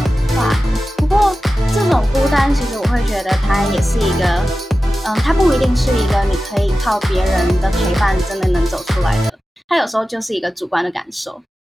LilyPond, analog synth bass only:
\new Staff \with { instrumentName = "Analog synth bass" } { \clef bass \time 4/4 \key a \dorian \tempo 4 = 129 a,,8 a,,8. a,,16 r8. a,,16 r8. a,8. | g,,8 g,,8. g,,16 r8. g,,16 r8. g,,8. | e,,8 e,,8. e,,16 r8. e,,16 r8. e,,8. | b,,8 b,,8. b,,16 r8. b,,16 r8. b,,8. |
a,,8 a,,8. a,,16 r8. a,,16 r8. a,8. | }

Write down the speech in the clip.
哇，不过这种孤单，其实我会觉得它也是一个，嗯，它不一定是一个你可以靠别人的陪伴真的能走出来的，它有时候就是一个主观的感受。